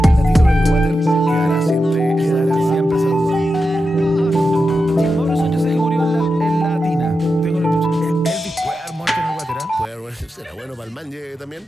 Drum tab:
CC |----------------|----------------|----------------|----------------|
HH |x--x--x---------|----------------|----------------|----------------|
CP |----------------|----------------|----------------|----------------|
BD |o--o------------|----------------|----------------|----------------|

CC |----------------|x---------------|
HH |----------------|x--x--x-x--x-x--|
CP |----------------|--------x-------|
BD |----------------|----------------|